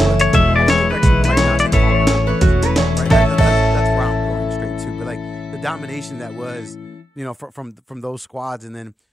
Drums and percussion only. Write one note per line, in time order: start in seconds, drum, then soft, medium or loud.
0.19 closed hi-hat medium
0.33 kick medium
0.33 closed hi-hat medium
0.68 snare loud
0.68 closed hi-hat medium
1.03 kick loud
1.03 closed hi-hat medium
1.24 closed hi-hat medium
1.37 snare medium
1.37 closed hi-hat medium
1.59 closed hi-hat medium
1.72 kick medium
1.72 closed hi-hat medium
2.07 snare loud
2.07 closed hi-hat medium
2.41 kick loud
2.41 closed hi-hat medium
2.63 closed hi-hat medium
2.76 snare medium
2.76 closed hi-hat medium
2.97 closed hi-hat medium
3.10 kick medium
3.10 snare medium
3.38 kick loud
3.38 crash medium